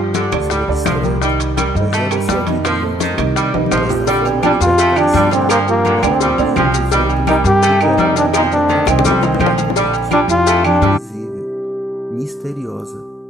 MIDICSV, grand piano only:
0, 0, Header, 1, 2, 480
1, 0, Start_track
1, 0, Key_signature, -2, "major"
1, 0, Tempo, 355872
1, 1644, Time_signature, 4, 2, 24, 8
1, 14825, End_track
2, 0, Start_track
2, 0, Title_t, "Grand piano"
2, 0, Program_c, 0, 0
2, 0, Note_on_c, 0, 53, 71
2, 0, Note_on_c, 0, 65, 72
2, 0, Note_on_c, 0, 67, 71
2, 355, Note_off_c, 0, 53, 0
2, 357, Note_off_c, 0, 65, 0
2, 359, Note_off_c, 0, 67, 0
2, 443, Note_on_c, 0, 50, 82
2, 448, Note_on_c, 0, 62, 81
2, 454, Note_on_c, 0, 74, 81
2, 837, Note_off_c, 0, 50, 0
2, 840, Note_off_c, 0, 62, 0
2, 844, Note_off_c, 0, 74, 0
2, 922, Note_on_c, 0, 50, 90
2, 927, Note_on_c, 0, 62, 91
2, 931, Note_on_c, 0, 74, 90
2, 1317, Note_off_c, 0, 50, 0
2, 1320, Note_off_c, 0, 62, 0
2, 1323, Note_off_c, 0, 74, 0
2, 1401, Note_on_c, 0, 55, 67
2, 1407, Note_on_c, 0, 67, 74
2, 1414, Note_on_c, 0, 70, 67
2, 1600, Note_off_c, 0, 55, 0
2, 1603, Note_off_c, 0, 67, 0
2, 1607, Note_off_c, 0, 70, 0
2, 1641, Note_on_c, 0, 51, 77
2, 1644, Note_on_c, 0, 63, 79
2, 1649, Note_on_c, 0, 75, 81
2, 2037, Note_off_c, 0, 51, 0
2, 2039, Note_off_c, 0, 63, 0
2, 2042, Note_off_c, 0, 75, 0
2, 2127, Note_on_c, 0, 55, 66
2, 2132, Note_on_c, 0, 67, 73
2, 2138, Note_on_c, 0, 70, 68
2, 2324, Note_off_c, 0, 55, 0
2, 2327, Note_off_c, 0, 67, 0
2, 2331, Note_off_c, 0, 70, 0
2, 2367, Note_on_c, 0, 51, 82
2, 2373, Note_on_c, 0, 63, 82
2, 2379, Note_on_c, 0, 75, 79
2, 2762, Note_off_c, 0, 51, 0
2, 2765, Note_off_c, 0, 63, 0
2, 2769, Note_off_c, 0, 75, 0
2, 2843, Note_on_c, 0, 55, 80
2, 2847, Note_on_c, 0, 67, 80
2, 2851, Note_on_c, 0, 70, 75
2, 3240, Note_off_c, 0, 55, 0
2, 3243, Note_off_c, 0, 67, 0
2, 3245, Note_off_c, 0, 70, 0
2, 3326, Note_on_c, 0, 51, 82
2, 3329, Note_on_c, 0, 63, 78
2, 3337, Note_on_c, 0, 75, 80
2, 3723, Note_off_c, 0, 51, 0
2, 3724, Note_off_c, 0, 63, 0
2, 3728, Note_off_c, 0, 75, 0
2, 3806, Note_on_c, 0, 57, 68
2, 3809, Note_on_c, 0, 69, 73
2, 3815, Note_on_c, 0, 72, 68
2, 4203, Note_off_c, 0, 57, 0
2, 4205, Note_off_c, 0, 69, 0
2, 4208, Note_off_c, 0, 72, 0
2, 4290, Note_on_c, 0, 51, 84
2, 4293, Note_on_c, 0, 63, 78
2, 4297, Note_on_c, 0, 75, 78
2, 4685, Note_off_c, 0, 51, 0
2, 4687, Note_off_c, 0, 63, 0
2, 4690, Note_off_c, 0, 75, 0
2, 4768, Note_on_c, 0, 51, 84
2, 4775, Note_on_c, 0, 63, 86
2, 4777, Note_on_c, 0, 75, 84
2, 5164, Note_off_c, 0, 51, 0
2, 5168, Note_off_c, 0, 63, 0
2, 5170, Note_off_c, 0, 75, 0
2, 5250, Note_on_c, 0, 53, 66
2, 5252, Note_on_c, 0, 65, 73
2, 5261, Note_on_c, 0, 67, 71
2, 5448, Note_off_c, 0, 53, 0
2, 5450, Note_off_c, 0, 65, 0
2, 5455, Note_off_c, 0, 67, 0
2, 5492, Note_on_c, 0, 50, 88
2, 5492, Note_on_c, 0, 62, 81
2, 5499, Note_on_c, 0, 74, 84
2, 5886, Note_off_c, 0, 50, 0
2, 5887, Note_off_c, 0, 62, 0
2, 5891, Note_off_c, 0, 74, 0
2, 5971, Note_on_c, 0, 53, 74
2, 5975, Note_on_c, 0, 65, 78
2, 5980, Note_on_c, 0, 67, 74
2, 6170, Note_off_c, 0, 53, 0
2, 6172, Note_off_c, 0, 65, 0
2, 6175, Note_off_c, 0, 67, 0
2, 6212, Note_on_c, 0, 53, 82
2, 6214, Note_on_c, 0, 65, 75
2, 6219, Note_on_c, 0, 67, 79
2, 6607, Note_off_c, 0, 53, 0
2, 6608, Note_off_c, 0, 65, 0
2, 6610, Note_off_c, 0, 67, 0
2, 6690, Note_on_c, 0, 53, 84
2, 6692, Note_on_c, 0, 65, 80
2, 6698, Note_on_c, 0, 67, 84
2, 7085, Note_off_c, 0, 53, 0
2, 7087, Note_off_c, 0, 65, 0
2, 7090, Note_off_c, 0, 67, 0
2, 7168, Note_on_c, 0, 50, 87
2, 7176, Note_on_c, 0, 62, 85
2, 7178, Note_on_c, 0, 74, 80
2, 7564, Note_off_c, 0, 50, 0
2, 7569, Note_off_c, 0, 62, 0
2, 7570, Note_off_c, 0, 74, 0
2, 7655, Note_on_c, 0, 53, 77
2, 7659, Note_on_c, 0, 65, 79
2, 7661, Note_on_c, 0, 67, 80
2, 8048, Note_off_c, 0, 53, 0
2, 8050, Note_off_c, 0, 65, 0
2, 8051, Note_off_c, 0, 67, 0
2, 8132, Note_on_c, 0, 50, 91
2, 8140, Note_on_c, 0, 62, 96
2, 8140, Note_on_c, 0, 74, 92
2, 8329, Note_off_c, 0, 50, 0
2, 8334, Note_off_c, 0, 62, 0
2, 8334, Note_off_c, 0, 74, 0
2, 8383, Note_on_c, 0, 53, 75
2, 8384, Note_on_c, 0, 65, 77
2, 8388, Note_on_c, 0, 67, 81
2, 8575, Note_off_c, 0, 53, 0
2, 8576, Note_off_c, 0, 65, 0
2, 8579, Note_off_c, 0, 67, 0
2, 8617, Note_on_c, 0, 50, 92
2, 8620, Note_on_c, 0, 62, 92
2, 8622, Note_on_c, 0, 74, 98
2, 8812, Note_off_c, 0, 50, 0
2, 8813, Note_off_c, 0, 62, 0
2, 8815, Note_off_c, 0, 74, 0
2, 8851, Note_on_c, 0, 53, 75
2, 8858, Note_on_c, 0, 65, 75
2, 8863, Note_on_c, 0, 67, 76
2, 9244, Note_off_c, 0, 53, 0
2, 9248, Note_off_c, 0, 65, 0
2, 9251, Note_off_c, 0, 67, 0
2, 9334, Note_on_c, 0, 51, 84
2, 9342, Note_on_c, 0, 63, 81
2, 9343, Note_on_c, 0, 75, 83
2, 9726, Note_off_c, 0, 51, 0
2, 9731, Note_off_c, 0, 63, 0
2, 9731, Note_off_c, 0, 75, 0
2, 9820, Note_on_c, 0, 55, 76
2, 9824, Note_on_c, 0, 67, 76
2, 9826, Note_on_c, 0, 70, 78
2, 10012, Note_off_c, 0, 55, 0
2, 10015, Note_off_c, 0, 67, 0
2, 10016, Note_off_c, 0, 70, 0
2, 10055, Note_on_c, 0, 55, 84
2, 10057, Note_on_c, 0, 67, 80
2, 10063, Note_on_c, 0, 70, 81
2, 10446, Note_off_c, 0, 55, 0
2, 10447, Note_off_c, 0, 67, 0
2, 10450, Note_off_c, 0, 70, 0
2, 10534, Note_on_c, 0, 55, 80
2, 10538, Note_on_c, 0, 67, 80
2, 10540, Note_on_c, 0, 70, 83
2, 10924, Note_off_c, 0, 55, 0
2, 10927, Note_off_c, 0, 67, 0
2, 10928, Note_off_c, 0, 70, 0
2, 11005, Note_on_c, 0, 51, 84
2, 11009, Note_on_c, 0, 63, 84
2, 11016, Note_on_c, 0, 75, 94
2, 11399, Note_off_c, 0, 51, 0
2, 11401, Note_off_c, 0, 63, 0
2, 11405, Note_off_c, 0, 75, 0
2, 11487, Note_on_c, 0, 57, 80
2, 11493, Note_on_c, 0, 69, 72
2, 11501, Note_on_c, 0, 72, 78
2, 11879, Note_off_c, 0, 57, 0
2, 11883, Note_off_c, 0, 69, 0
2, 11887, Note_off_c, 0, 72, 0
2, 11968, Note_on_c, 0, 51, 87
2, 11970, Note_on_c, 0, 63, 87
2, 11976, Note_on_c, 0, 75, 86
2, 12163, Note_off_c, 0, 51, 0
2, 12164, Note_off_c, 0, 63, 0
2, 12168, Note_off_c, 0, 75, 0
2, 12208, Note_on_c, 0, 57, 75
2, 12209, Note_on_c, 0, 69, 75
2, 12216, Note_on_c, 0, 72, 81
2, 12403, Note_off_c, 0, 57, 0
2, 12403, Note_off_c, 0, 69, 0
2, 12407, Note_off_c, 0, 72, 0
2, 12448, Note_on_c, 0, 51, 91
2, 12453, Note_on_c, 0, 63, 97
2, 12460, Note_on_c, 0, 75, 92
2, 12642, Note_off_c, 0, 51, 0
2, 12645, Note_off_c, 0, 63, 0
2, 12649, Note_off_c, 0, 75, 0
2, 12692, Note_on_c, 0, 57, 72
2, 12695, Note_on_c, 0, 69, 74
2, 12698, Note_on_c, 0, 72, 73
2, 13080, Note_off_c, 0, 57, 0
2, 13082, Note_off_c, 0, 69, 0
2, 13084, Note_off_c, 0, 72, 0
2, 13160, Note_on_c, 0, 50, 81
2, 13165, Note_on_c, 0, 62, 77
2, 13170, Note_on_c, 0, 74, 80
2, 13553, Note_off_c, 0, 50, 0
2, 13556, Note_off_c, 0, 62, 0
2, 13559, Note_off_c, 0, 74, 0
2, 13633, Note_on_c, 0, 53, 75
2, 13639, Note_on_c, 0, 65, 76
2, 13643, Note_on_c, 0, 67, 71
2, 13832, Note_off_c, 0, 53, 0
2, 13836, Note_off_c, 0, 65, 0
2, 13837, Note_off_c, 0, 67, 0
2, 13872, Note_on_c, 0, 53, 79
2, 13876, Note_on_c, 0, 65, 75
2, 13880, Note_on_c, 0, 67, 80
2, 14267, Note_off_c, 0, 53, 0
2, 14269, Note_off_c, 0, 65, 0
2, 14272, Note_off_c, 0, 67, 0
2, 14354, Note_on_c, 0, 53, 80
2, 14356, Note_on_c, 0, 65, 84
2, 14362, Note_on_c, 0, 67, 86
2, 14747, Note_off_c, 0, 53, 0
2, 14748, Note_off_c, 0, 65, 0
2, 14752, Note_off_c, 0, 67, 0
2, 14825, End_track
0, 0, End_of_file